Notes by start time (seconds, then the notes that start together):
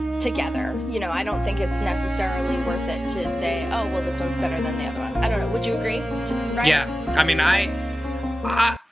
Already playing: C#2 D#4
0.35 C#4
0.55 C4
0.74 A#3
1.13 C4
1.24 D#4
1.31 A#1 A#3 C#4 F4 G#4 C#5
1.51 G4
1.71 F4
1.90 D#4
2.28 C#4
2.48 C4
2.67 A#3
3.05 C#4
3.24 C#2 C#3 C4 F4 C5 F5
3.44 G4
3.62 F4
3.81 D#4
4.20 C#4
4.39 C4
4.58 A#3
4.96 C4
5.15 A#1 A#3 F4 G#4 C#5
5.35 G4
5.54 F4
5.73 D#4
6.11 C#4
6.30 C4
6.50 A#3
6.88 C#4
7.06 C#2 C#3 C4 F4 C5 F5
7.27 G4
7.46 F4
7.66 D#4
8.04 C#4
8.23 C4
8.43 A#3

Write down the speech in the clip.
together. You know, I don't think it's necessarily worth it to say, "Oh, well, this one's better than the other one." I don't know. Would you agree? Yeah. I mean, I, I,